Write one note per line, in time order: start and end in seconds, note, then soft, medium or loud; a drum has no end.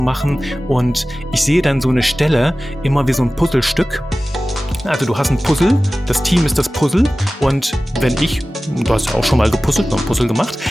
0.00 0.27 G1 medium
0.00 0.28 G3 medium
0.00 0.26 B3 medium
0.00 1.18 B3 medium
0.00 0.26 F#4 medium
0.00 0.26 G4 medium
0.00 0.26 A4 medium
0.00 1.37 A4 medium
0.00 4.13 B4 medium
0.00 1.56 F#5 medium
0.00 4.13 B5 medium
0.20 0.38 E5 medium
0.28 4.10 D1 medium
0.28 5.46 D3 medium
0.28 3.87 F#3 medium
0.28 3.87 C#4 medium
0.28 3.87 D4 medium
0.28 3.87 E4 medium
0.51 0.71 C#5 medium
0.76 4.12 F#4 medium
0.90 5.47 C#5 medium
0.90 5.47 E5 medium
1.33 1.51 E5 medium
1.64 1.84 E5 medium
2.01 2.18 F#5 medium
2.31 2.51 A4 loud
3.13 3.31 D5 medium
3.44 3.64 E5 medium
3.81 3.99 E5 medium
4.12 4.76 G1 medium
4.12 8.65 B3 medium
4.12 4.32 F#4 medium
4.12 4.32 A4 loud
4.12 10.69 A4 medium
4.12 10.69 F#5 medium
4.12 kick loud
4.12 closed hi-hat medium
4.12 crash loud
4.12 high woodblock medium
4.12 shekere medium
4.26 closed hi-hat soft
4.26 shekere soft
4.34 5.23 B3 medium
4.34 5.23 F#4 medium
4.34 5.23 G4 medium
4.34 5.23 A4 loud
4.34 cross-stick medium
4.34 open hi-hat loud
4.34 high woodblock medium
4.49 8.24 A4 loud
4.49 closed hi-hat medium
4.49 shekere medium
4.54 7.50 G3 medium
4.54 clap loud
4.54 shekere medium
4.71 kick loud
4.71 shekere soft
4.80 open hi-hat loud
4.94 5.11 B4 medium
4.94 5.11 D5 medium
4.94 closed hi-hat medium
4.94 shekere medium
5.02 closed hi-hat medium
5.02 shekere medium
5.16 shekere soft
5.25 5.66 G1 medium
5.25 5.39 B3 medium
5.25 5.39 F#4 medium
5.25 5.39 G4 medium
5.25 5.39 A4 medium
5.25 5.44 B4 medium
5.25 5.44 D5 medium
5.25 kick loud
5.25 open hi-hat loud
5.39 closed hi-hat soft
5.39 shekere medium
5.46 8.87 F#5 loud
5.46 clap loud
5.46 shekere medium
5.61 5.78 B3 loud
5.61 5.78 F#4 medium
5.61 5.78 G4 medium
5.61 5.78 A4 loud
5.61 5.79 B4 medium
5.61 5.79 D5 loud
5.61 closed hi-hat medium
5.61 shekere soft
5.70 5.88 G2 medium
5.70 cross-stick medium
5.70 open hi-hat loud
5.84 closed hi-hat medium
5.84 shekere medium
5.92 6.56 G1 loud
5.92 6.12 G4 medium
5.92 6.12 B4 loud
5.92 closed hi-hat medium
5.92 high woodblock medium
5.92 shekere medium
6.07 closed hi-hat soft
6.07 shekere soft
6.15 7.03 B3 medium
6.15 7.03 F#4 medium
6.15 7.03 G4 medium
6.15 7.03 A4 loud
6.15 cross-stick medium
6.15 open hi-hat loud
6.15 high woodblock medium
6.29 closed hi-hat medium
6.29 shekere medium
6.38 clap loud
6.38 shekere medium
6.52 kick loud
6.52 shekere soft
6.60 open hi-hat loud
6.74 6.92 B4 medium
6.74 6.92 D5 medium
6.74 closed hi-hat medium
6.74 shekere medium
6.82 closed hi-hat medium
6.82 shekere medium
6.97 7.11 D2 medium
6.97 shekere soft
7.05 7.19 B3 medium
7.05 7.19 F#4 medium
7.05 7.19 G4 medium
7.05 7.19 A4 medium
7.05 7.25 B4 medium
7.05 7.25 D5 loud
7.05 kick loud
7.05 open hi-hat loud
7.19 7.25 G2 medium
7.19 clap medium
7.19 closed hi-hat soft
7.19 shekere medium
7.27 clap loud
7.27 shekere medium
7.42 7.48 D1 loud
7.42 7.60 C#5 medium
7.42 7.60 E5 medium
7.42 kick medium
7.42 closed hi-hat medium
7.42 shekere soft
7.50 10.69 D3 medium
7.50 cross-stick medium
7.50 open hi-hat loud
7.64 10.69 F#4 medium
7.64 closed hi-hat medium
7.64 shekere medium
7.73 8.37 D1 loud
7.73 7.93 F#4 medium
7.73 7.93 A4 loud
7.73 kick loud
7.73 closed hi-hat medium
7.73 high woodblock medium
7.73 shekere medium
7.83 10.69 E5 medium
7.83 shekere soft
7.87 closed hi-hat soft
7.96 8.84 F#3 loud
7.96 8.84 C#4 medium
7.96 8.84 D4 medium
7.96 8.84 E4 loud
7.96 cross-stick medium
7.96 open hi-hat loud
7.96 high woodblock medium
8.10 closed hi-hat medium
8.10 shekere medium
8.18 clap loud
8.18 shekere medium
8.32 kick loud
8.32 shekere soft
8.41 open hi-hat medium
8.55 8.72 A4 medium
8.55 8.72 C#5 medium
8.55 10.69 C#5 medium
8.55 closed hi-hat medium
8.55 shekere medium
8.62 closed hi-hat medium
8.62 shekere medium
8.77 shekere soft
8.86 9.27 D1 medium
8.86 9.00 F#3 medium
8.86 9.00 C#4 medium
8.86 9.00 D4 medium
8.86 9.00 E4 loud
8.86 9.05 A4 medium
8.86 9.05 C#5 loud
8.86 kick loud
8.86 open hi-hat loud
9.00 closed hi-hat soft
9.00 shekere medium
9.08 clap loud
9.08 shekere medium
9.22 9.39 F#3 loud
9.22 9.39 C#4 medium
9.22 9.39 D4 medium
9.22 9.39 E4 loud
9.22 9.40 F#4 medium
9.22 9.40 D5 medium
9.22 closed hi-hat soft
9.22 shekere soft
9.31 9.49 D2 medium
9.31 cross-stick medium
9.31 open hi-hat medium
9.45 closed hi-hat medium
9.45 shekere medium
9.53 10.17 D1 loud
9.53 9.73 C#5 medium
9.53 9.73 E5 loud
9.53 closed hi-hat medium
9.53 high woodblock medium
9.53 shekere medium
9.68 closed hi-hat soft
9.68 shekere soft
9.76 10.64 F#3 medium
9.76 10.64 C#4 medium
9.76 10.64 D4 medium
9.76 10.64 E4 loud
9.76 cross-stick medium
9.76 open hi-hat loud
9.76 high woodblock medium
9.90 closed hi-hat medium
9.90 shekere medium
9.98 clap loud
9.98 shekere medium
10.13 kick loud
10.13 shekere soft
10.21 open hi-hat medium
10.35 10.53 F#5 medium
10.35 10.53 A5 loud
10.35 closed hi-hat medium
10.35 shekere medium
10.43 closed hi-hat medium
10.43 shekere medium
10.57 shekere soft
10.66 10.69 F#5 medium
10.66 10.69 A5 loud